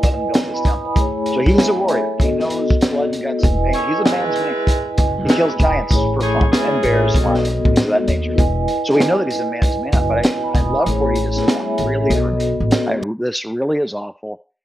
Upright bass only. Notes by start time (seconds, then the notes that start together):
3.44 E1
4.98 F#1
5.60 E1
5.91 A1
6.84 A1
7.15 B1
7.66 A1
8.08 D#2
8.38 E1
9.93 F#1
10.55 E1
10.86 A1
11.79 A1
12.10 B1
12.60 A1